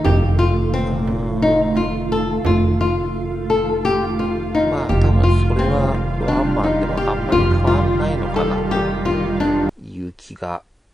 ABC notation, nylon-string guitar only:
X:1
M:7/8
L:1/8
Q:1/4=87
K:Fmix
V:1 name="Nylon-string guitar"
G F C2 E F A | F F2 A G F E | G F C2 D E G | F F2 A G F D |]